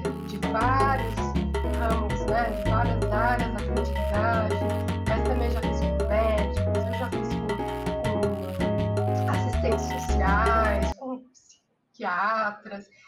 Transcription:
Already playing: D#2
0.05 F#3 A3 C#4, cowbell, high conga, long guiro
0.24 high conga
0.43 A4 D#5 F#5 A5, cowbell, high conga, high timbale, low agogo, short guiro, claves
0.61 G#1 B4 B5, cowbell, high conga, high timbale, short guiro
0.79 E3 F#3 C4 G#4 C5 E5 G#5, cowbell, high conga, low timbale, low agogo, long guiro
0.98 high conga, low agogo, claves
1.17 C#2 B4 F#5 G#5 B5, cowbell, high conga, low timbale, short guiro
1.35 high conga, low timbale, low agogo, short guiro
1.54 cowbell, high conga, low agogo, long guiro, claves
1.64 G#3 B3 D#4 E4
1.73 cowbell, high conga, low agogo
1.90 cowbell, high conga, low agogo, short guiro
2.09 G#1 B4, cowbell, high conga, low conga, low agogo, short guiro, claves
2.20 G#3 B3 D#4 E4
2.28 C#5, cowbell, high conga, low conga, long guiro
2.47 D#5, high conga
2.65 G#1 G#3 B3 D#4 E4 C#5, cowbell, high conga, low agogo, short guiro, claves
2.84 high conga, low agogo, short guiro
3.02 D#5, cowbell, high conga, long guiro
3.13 A#3 B3 D#4 F#4
3.21 high conga
3.39 cowbell, high conga, low agogo, short guiro, claves
3.58 C#2 B4, cowbell, high conga, short guiro
3.68 A#3 B3 D#4 F#4
3.76 C#5, cowbell, high conga, low agogo, long guiro
3.96 D#5, high conga, low agogo, claves
4.14 F#2 G#3 B3 D#4 F4 C#5, cowbell, high conga, short guiro
4.32 high conga, low agogo, short guiro
4.50 D#5, cowbell, high conga, low agogo, long guiro, claves
4.61 A#3 C#4 D#4 G#4
4.70 cowbell, high conga, low agogo
4.88 cowbell, high conga, low agogo, short guiro
5.06 C#2, cowbell, high conga, low conga, low agogo, short guiro, claves
5.16 A#3 C#4 D#4 G#4
5.25 cowbell, high conga, long guiro
5.44 B4, high conga
5.63 C#2 A#3 C#4 D#4 G#4 C#5, cowbell, high conga, low timbale, low agogo, short guiro, claves
5.82 D5, high conga, low agogo, short guiro
6.00 E5, cowbell, high conga, long guiro
6.10 B3 D#4 E4 G#4
6.20 G#4, high conga
6.37 B4, cowbell, high conga, low agogo, short guiro, claves
6.56 F#2 D#5, cowbell, high conga, short guiro
6.66 B3 D#4 E4 G#4
6.75 E5, cowbell, high conga, low agogo, long guiro
6.93 high conga, low agogo, claves
7.12 B1 A#3 C#4 E4 G#4, cowbell, high conga, low timbale, short guiro
7.30 high conga, low agogo, short guiro
7.49 cowbell, low agogo, long guiro, claves
7.59 C#4 D#4 F#4 G#4
7.68 cowbell, high conga, low agogo
7.86 D#5, cowbell, high conga, low agogo, short guiro
8.04 F#2, cowbell, high conga, low conga, low agogo, short guiro, claves
8.15 C#4 D#4 F#4 G#4
8.23 cowbell, high conga, low conga, long guiro
8.41 C#5, high conga
8.59 G#2 C#4 D#4 F#4 G#4 D#5, cowbell, high conga, low timbale, low agogo, short guiro, claves
8.78 high conga, low agogo, short guiro
8.96 F#5, cowbell, high conga, long guiro
9.07 C4 D#4 F#4 G#4
9.15 high conga
9.34 cowbell, high conga, low agogo, short guiro, claves
9.53 D#2 E5, cowbell, high conga, short guiro
9.63 C4 D#4 F#4 G#4
9.72 F#5, cowbell, high conga, low agogo, long guiro
9.90 high conga, low agogo, claves
10.08 C#2 C4 D#4 F#4 G#4 F#5, cowbell, high conga, low timbale, short guiro
10.27 high conga, low agogo, short guiro
10.45 cowbell, high conga, low agogo, long guiro, claves
10.55 B3 D#4 E4 G#4
10.64 E5, cowbell, high conga, low agogo
10.82 G#5, cowbell, high conga, low agogo, short guiro

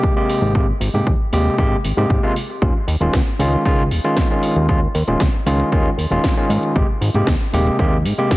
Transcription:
Already playing: C3 G#3 A#3 G4
0.03 kick
0.16 C3 G#3 A#3 G4
0.29 open hi-hat
0.42 G#1
0.55 C3 G#3 A#3 G4, kick
0.80 G#1, open hi-hat
0.93 G#2 C3 G#3 A#3 G4
1.07 D#2, kick
1.32 D#1 C3 G#3 A#3 G4, open hi-hat
1.58 G#1 C3 G#3 A#3 G4, kick
1.84 G#1, open hi-hat
1.97 G#2 C3 G#3 A#3 G4
2.10 G#2, kick
2.23 C3 G#3 A#3 F4
2.36 open hi-hat
2.62 D#2 D#3 G#3 C#4 F4, kick, closed hi-hat
2.88 D#2, open hi-hat
3.00 D#1 D#3 G#3 C#4 F4, closed hi-hat
3.13 C#2, kick, snare, closed hi-hat
3.39 C#2 D#3 G#3 C#4 F4, open hi-hat
3.53 closed hi-hat
3.65 C#2 D#3 G#3 C#4 F4, kick, closed hi-hat
3.91 D#1, open hi-hat
4.04 D#3 G#3 C#4 F4, closed hi-hat
4.17 kick, snare, closed hi-hat
4.30 D#3 G#3 C#4 F4
4.43 open hi-hat
4.56 D#2, closed hi-hat
4.68 D#3 G#3 C#4 F4, kick, closed hi-hat
4.95 D#2, open hi-hat
5.08 D#1 D#3 G#3 C#4 F4, closed hi-hat
5.20 C#2, kick, snare, closed hi-hat
5.46 C#2 D#3 G#3 C#4 F4, open hi-hat
5.60 closed hi-hat
5.72 D#2 D#3 G#3 C#4 F4, kick, closed hi-hat
5.97 D#2, open hi-hat
6.11 D#1 D#3 G#3 C#4 F4, closed hi-hat
6.24 kick, snare, closed hi-hat
6.37 D#3 G#3 C#4 F4
6.50 G#2, open hi-hat
6.63 closed hi-hat
6.75 G#1 C3 G#3 A#3 G4, kick, closed hi-hat
7.01 G#1, open hi-hat
7.14 G#2 C3 G#3 A#3 G4, closed hi-hat
7.27 D#2, kick, snare, closed hi-hat
7.53 D#1 C3 G#3 A#3 G4, open hi-hat
7.67 closed hi-hat
7.79 D#2 C3 G#3 A#3 G4, kick, closed hi-hat
8.05 G#2, open hi-hat
8.18 C3 G#3 A#3 G4, closed hi-hat
8.31 kick, snare, closed hi-hat

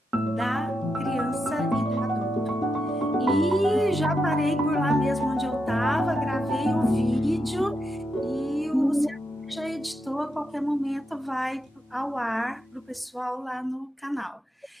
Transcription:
0.13 A2 E6
0.26 C#5
0.41 E6
0.55 G5
0.68 C#5
0.82 E3
0.95 E6
1.05 C#4 G5
1.19 E6
1.33 C#5
1.46 C#4 E6
1.58 E3 G5
1.71 A2 C#6
1.86 D5
1.97 C#6
2.09 F#5
2.21 D5
2.36 A3
2.49 C#6
2.62 D4 F#5
2.75 C#6
2.89 D5
3.01 D4 C#6
3.14 A3 F#5
3.27 G2 B5
3.41 D5
3.51 B5
3.64 F#5
3.76 D5
3.91 D3
4.04 B5
4.17 D4 F#5
4.32 B5
4.46 D5
4.59 D4 B5
4.75 D3 F#5
4.90 D2 A5
5.05 C#5
5.20 A5
5.37 F#5
5.52 C#5
5.67 A2
5.84 A5
5.98 C#4 F#5
6.16 A5
6.33 C#5
6.49 C#4 A5
6.66 A2 F#5
6.83 D2 A2
8.13 F#4 A4 C#5

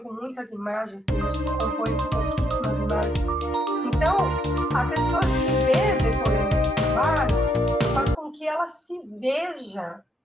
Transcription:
1.08 C2 D4 D#4 C5, kick, closed hi-hat
1.21 D#6
1.34 D4 D#4 C5, closed hi-hat
1.47 C6, closed hi-hat
1.60 D4 D#4 C5 D#6, closed hi-hat
1.86 C2 D4 D#4 C5, closed hi-hat
1.99 C6, closed hi-hat
2.12 C2 D4 D#4 D#5 D6, kick, closed hi-hat
2.38 A#1 D4 D#4 C5, kick, closed hi-hat
2.51 D#6, closed hi-hat
2.64 C2 D4 D#4 C5, closed hi-hat
2.90 D2 D4 F4 A#4, closed hi-hat
3.03 closed hi-hat
3.15 kick, closed hi-hat
3.28 D6
3.41 D4 F4 A#4, closed hi-hat
3.54 A#5, closed hi-hat
3.67 D4 F4 G4 D6, closed hi-hat
3.93 D2 D4 F4 A#4, kick, closed hi-hat
4.06 A#5, closed hi-hat
4.18 D2 D4 F4 A#4 C6, closed hi-hat
4.44 D2 D4 F4 A#4, closed hi-hat
4.57 D6, closed hi-hat
4.70 D2 D4 F4 A#4, closed hi-hat
4.96 A#1 D4 F4 A#4 A#5, closed hi-hat
5.10 closed hi-hat
5.22 C2 D#4 G4 C5 D#5 G5 D#6, kick, closed hi-hat, crash
5.48 C2 D#4 G4 C5, closed hi-hat
5.61 closed hi-hat
5.74 C2 D#4 G4 C5, snare, closed hi-hat
6.00 C2 D#4 G4 C5, kick, closed hi-hat
6.13 closed hi-hat
6.25 C2 D#4 G4 C5 D5, kick, closed hi-hat
6.51 C2 D#4 G4 C5 D#5, kick, closed hi-hat
6.64 closed hi-hat
6.77 A#1 D#4 G4 C5 D#5, snare, clap, closed hi-hat
7.03 G#1 D#4 G4 C5, open hi-hat
7.16 closed hi-hat
7.29 A#1 D4 F4 A#4 D5 F5 D6, kick, closed hi-hat
7.55 A#1 D4 F4 A#4, closed hi-hat
7.68 closed hi-hat
7.81 A#1 D4 F4 G4 A#4, snare, closed hi-hat
8.06 A#1 D4 F4 A#4, kick, closed hi-hat

